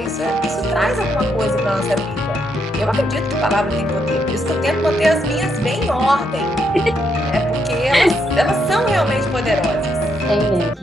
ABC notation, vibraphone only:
X:1
M:4/4
L:1/8
Q:1/4=157
K:Eb
V:1 name="Vibraphone"
z g e2 d2 c2 | B2 z6 | z e d2 c2 B2 | A2 z6 |
z a g2 f2 e2 | z a f2 e2 _d2 | z f e2 d e2 d |]